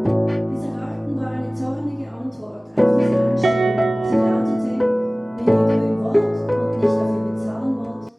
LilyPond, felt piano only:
<<
  \new Staff \with { instrumentName = "Felt piano" } { \time 4/4 \key b \mixolydian \tempo 4 = 89 << { r1 | b'8 cis''8 e''8 e''8 r4 b'4 | a'4 gis'8 b'8 cis''4. r8 | } \\ { <a fis' cis''>1 | <a e' cis''>2 <a e' cis''>2 | <a cis' e' cis''>2 <a gis'>2 | } >> }
  \new Staff \with { instrumentName = "Felt piano" } { \clef bass \time 4/4 \key b \mixolydian <a,, a,>1 | <b,, b,>1 | <a,, a,>1 | }
>>